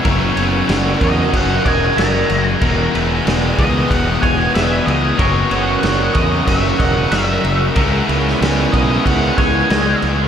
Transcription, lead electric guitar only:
X:1
M:4/4
L:1/16
Q:1/4=93
K:F#mix
V:1 name="Lead electric guitar"
z6 d2 f2 g2 a3 z | z6 d2 f2 g2 e2 d2 | c2 f4 d2 e2 f2 e3 z | z6 d2 f2 g4 z2 |]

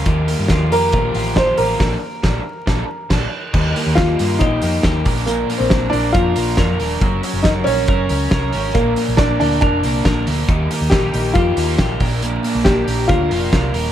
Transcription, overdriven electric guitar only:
X:1
M:4/4
L:1/8
Q:1/4=138
K:Bb
V:1 name="Overdriven electric guitar"
[E,F,B,FG] [B,FG] [E,F,B,FG] [B,FG] [F,B,FG] [B,FG] [E,F,B,FG] [B,FG] | [B,,D,F,B,DA] z [B,,D,F,B,DA] z [F,B,DA] z [B,,D,F,B,DA] z | [E,G,B,EG] [B,EG] [E,G,B,EG] [B,EG] [G,B,EG] [B,EG] [E,G,B,EG] [F,B,DB] | [B,,D,F,B,DB] [F,B,DB] [B,,D,F,B,DB] [F,B,DB] [F,B,DB] [F,B,DB] [B,,D,F,B,DB] [F,B,DB] |
[_G,_D_GB] [DGB] [G,DGB] [DGB] [G,DGB] [DGB] [G,DGB] [DGB] | [B,,D,F,B,DB] [F,B,DB] [B,,D,F,B,DB] [F,B,DB] [F,B,DB] [F,B,DB] [B,,D,F,B,DB] [F,B,DB] | [E,G,B,EG] [B,EG] [E,G,B,EG] [B,EG] [G,B,EG] [B,EG] [E,G,B,EG] [F,B,DB] | [B,,D,F,B,DB] [F,B,DB] [B,,D,F,B,DB] [F,B,DB] [F,B,DB] [F,B,DB] [B,,D,F,B,DB] [F,B,DB] |]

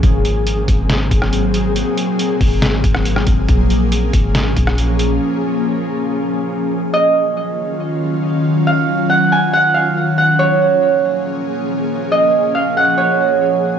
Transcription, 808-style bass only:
X:1
M:4/4
L:1/16
Q:1/4=139
K:Ebdor
V:1 name="808-style bass" clef=bass
A,,,6 A,,,4 A,,,6- | A,,, z4 z A,,,4 A,,,4 A,,,2 | B,,,6 A,,,4 B,,,6 | z16 |
z16 | z16 | z16 | z16 |]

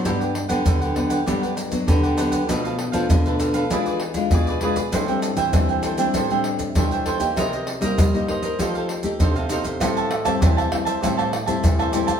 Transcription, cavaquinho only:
X:1
M:4/4
L:1/16
Q:1/4=98
K:Ador
V:1 name="Cavaquinho"
[DGBf] [GBf] z [GBf]2 [GBf] [DGBf] [GBf] [DGBf] [GBf] z2 [DGBf] [GBf] [DGBf] [GBf] | [DAB=f] [ABf] z [ABf]2 [ABf] [DABf] [ABf] [E^GBd] [GBd] z2 [EGBd] [GBd] [EGBd] [GBd] | [Aceg] [ceg] z [ceg]2 [ceg] [Aceg] [ceg] [Aceg] [ceg] z2 [Aceg] [ceg] [Aceg] [ceg] | [_E_Bc_e] [Bce] z [Bce]2 [Bce] [EBce] [Bce] [EAc=f] [Acf] z2 [EAcf] [Acf] [EAcf] [Acf] |
[Gcea] [cea]2 [cea] [Gcea] [cea] z [cea] [Gcea] [cea] z [cea]2 [cea] [Gcea] [cea] |]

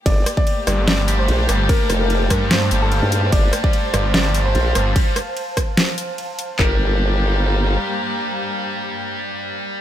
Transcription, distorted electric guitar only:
X:1
M:4/4
L:1/8
Q:"Swing 16ths" 1/4=147
K:Gm
V:1 name="Distorted electric guitar"
z4 z [G,DG]3- | [G,DG]4- [G,DG] [G,DG]3- | [G,DG]4- [G,DG] [G,DG]3- | [G,DG] z6 z |
[G,DG]8- | [G,DG]8 |]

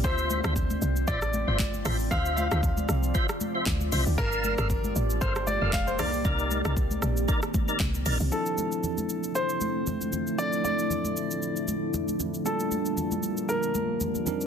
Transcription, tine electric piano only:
X:1
M:4/4
L:1/8
Q:"Swing 16ths" 1/4=116
K:Dm
V:1 name="Tine electric piano"
z8 | z8 | z8 | z8 |
[F,CDEA]8 | [F,CDEA]8 | [G,B,DFa]6- [G,B,DFa] [G,CD_EB] |]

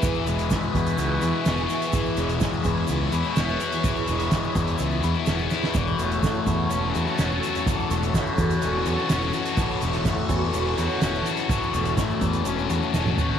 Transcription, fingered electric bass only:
X:1
M:4/4
L:1/16
Q:1/4=126
K:F#dor
V:1 name="Fingered electric bass" clef=bass
z2 E,,,2 z2 E,,2 C,,2 E,, z E,,,2 z2 | z2 E,,,2 z2 E,,2 C,,2 E,, z E,,,2 z2 | z2 E,,,2 z2 E,,2 C,,2 E,, z E,,,2 z2 | E,,,2 E,,,2 z2 E,,2 E,,,2 E,, z E,,,2 z2 |
z2 E,,,2 z2 E,,2 E,,,2 E,, z E,,,2 z2 | z2 E,,,2 z2 E,,2 E,,,2 E,, z E,,,2 z2 | z2 E,,,2 z2 E,,2 E,,,2 E,, z E,,,2 z2 |]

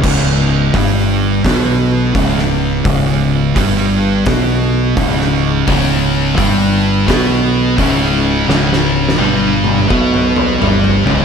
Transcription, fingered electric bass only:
X:1
M:4/4
L:1/8
Q:"Swing" 1/4=85
K:Bmix
V:1 name="Fingered electric bass" clef=bass
C,,,2 =G,,,2 B,,,2 C,,,2 | C,,,2 =G,,,2 B,,,2 C,,,2 | C,,,2 =G,,,2 B,,,2 C,,,2 | C,,,2 =G,,,2 B,,,2 G,,, C,,, |]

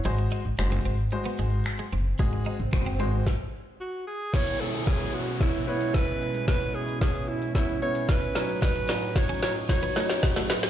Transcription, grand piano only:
X:1
M:4/4
L:1/8
Q:1/4=112
K:C#m
V:1 name="Grand piano"
[G,F^B] z [G,FB] z [G,FB]3 z | [G,FG] z [G,F^B] [G,FB] z4 | [B,Ec] z [B,Ec] z [B,Ec] [B,EB]2 z | [B,Ec] z [B,Ec] z [B,Ec] [B,Ec]2 [F,Dc]- |
[F,Dc] z [F,Dc] z [F,Dc] [F,Dc]2 z |]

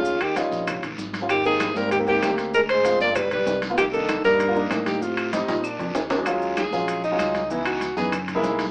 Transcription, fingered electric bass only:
X:1
M:4/4
L:1/8
Q:1/4=193
K:Eblyd
V:1 name="Fingered electric bass" clef=bass
E,,3 B,,,2 A,,, _A,,,2- | _A,,,3 _A,,3 D,,2- | D,,3 G,,,2 =B,,, C,,2- | C,,3 G,,3 A,,2- |
A,,3 B,,2 F,, E,,2- | [K:Ebm] E,,3 B,,,3 D,,2- | D,,3 G,,3 C,,2 |]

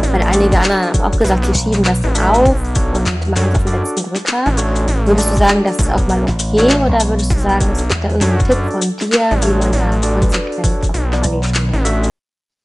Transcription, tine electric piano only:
X:1
M:4/4
L:1/16
Q:"Swing 16ths" 1/4=99
K:Bm
V:1 name="Tine electric piano"
z2 [DFAd]4 [DFAc] z6 z [DFAe] z | z2 [DFAc] z3 [DFAc] z [DFAd]2 z4 [DFAc]2 | z2 [DFAd]4 [DFAc] z4 [DFAc] z4 | z2 [DFAc] z3 [DFAc] z [DFAd]2 z4 [DFAc]2 |
z2 [DFAd]4 [DFAc] z6 z [DFAe] z |]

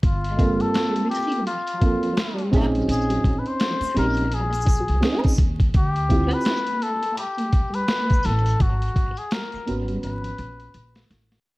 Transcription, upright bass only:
X:1
M:4/4
L:1/16
Q:"Swing 16ths" 1/4=84
K:Bb
V:1 name="Upright bass" clef=bass
G,,,4 z8 z2 B,,,2 | B,,,2 B,,, z3 B,,,4- B,,, C,, z2 E,,2 | D,,4 z8 z2 A,,,2 | _A,,,2 A,,, z3 A,,,2 A,,,2 B,,,2 B,,,2 =A,,,2 |]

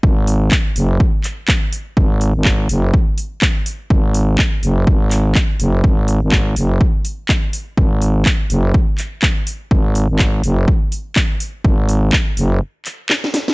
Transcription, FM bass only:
X:1
M:4/4
L:1/16
Q:"Swing 16ths" 1/4=124
K:F#dor
V:1 name="FM bass" clef=bass
G,,,4 z2 F,,,2 z8 | G,,,3 G,,,3 F,,,2 z8 | G,,,4 z2 F,,,2 G,,,4 z2 F,,,2 | G,,,3 G,,,3 F,,,2 z8 |
G,,,4 z2 F,,,2 z8 | G,,,3 G,,,3 F,,,2 z8 | G,,,4 z2 F,,,2 z8 |]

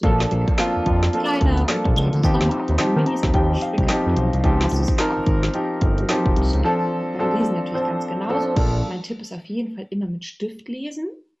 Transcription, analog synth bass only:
X:1
M:4/4
L:1/16
Q:"Swing 16ths" 1/4=109
K:Bb
V:1 name="Analog synth bass" clef=bass
B,,,2 B,,, z2 F,, F,,2 z2 D,,2 z B,,, _D,, =D,, | E,, E,, z E,, E, E, z E,, E,,2 z C,, z F,, _C,, =C,, | _D,,2 D,, z2 _A,,, A,,,2 z2 G,,,2 z F,,, C,, D,, | z12 z2 B,,,2 |
z16 |]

